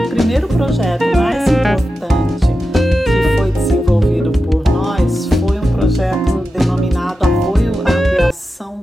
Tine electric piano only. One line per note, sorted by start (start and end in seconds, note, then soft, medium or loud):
0.00 0.36 F3 medium
0.00 0.36 C4 medium
0.00 0.36 C#4 medium
0.00 0.36 D#4 medium
0.00 0.36 F4 medium
0.49 0.86 F3 medium
0.49 0.86 C4 medium
0.49 0.87 C#4 medium
0.49 0.87 D#4 medium
0.49 0.87 G#4 medium
1.00 1.23 F3 medium
1.00 1.23 C4 medium
1.00 1.23 C#4 medium
1.00 1.24 D#4 medium
1.00 1.24 A#4 medium
1.33 1.39 D#4 soft
1.33 1.40 G#4 soft
1.46 1.96 F3 medium
1.46 1.96 C4 medium
1.46 1.96 C#4 medium
1.46 1.96 D#4 medium
1.46 1.97 G#4 medium
2.10 2.35 F3 loud
2.10 2.35 C4 loud
2.10 2.35 C#4 loud
2.10 2.35 D#4 medium
2.10 2.35 G#4 loud
2.42 2.92 F3 medium
2.42 2.92 C4 medium
2.42 2.92 C#4 medium
2.42 2.93 D#4 medium
2.42 2.93 F4 medium
3.06 3.43 F3 medium
3.06 3.43 C4 medium
3.06 3.44 C#4 medium
3.06 3.44 D#4 medium
3.06 3.44 G#4 medium
3.55 3.79 F3 medium
3.55 3.79 C4 medium
3.55 3.80 C#4 medium
3.55 3.80 D#4 medium
3.55 3.80 G#4 loud
3.89 3.95 G#4 soft
4.01 4.52 F3 medium
4.01 4.52 C4 medium
4.01 4.52 C#4 medium
4.01 4.52 D#4 medium
4.01 4.53 G#4 medium
4.65 4.91 F3 loud
4.65 4.91 C4 loud
4.65 4.92 C#4 loud
4.65 4.92 D#4 loud
4.65 4.92 G#4 loud
4.97 5.48 F3 medium
4.97 5.48 C4 medium
4.97 5.48 C#4 medium
4.97 5.48 D#4 medium
4.97 5.49 F4 medium
5.61 5.99 F3 medium
5.61 5.99 C4 medium
5.61 5.99 C#4 medium
5.61 6.00 D#4 medium
5.61 6.00 G#4 medium
6.11 6.35 F3 loud
6.11 6.35 C4 medium
6.11 6.36 C#4 medium
6.11 6.36 D#4 medium
6.11 6.36 F4 loud
6.57 7.08 F3 medium
6.57 7.08 C4 medium
6.57 7.08 C#4 medium
6.57 7.09 D#4 medium
6.57 7.09 G#4 medium
7.22 7.48 F3 loud
7.22 7.48 C4 medium
7.22 7.48 C#4 loud
7.22 7.48 D#4 loud
7.22 7.49 F4 loud
7.54 8.05 F3 medium
7.54 8.05 C4 medium
7.54 8.05 C#4 medium
7.54 8.05 D#4 medium
7.54 8.06 G#4 medium
8.18 8.30 F3 medium
8.18 8.30 C4 medium
8.18 8.30 C#4 medium
8.18 8.30 D#4 medium
8.18 8.30 A#4 medium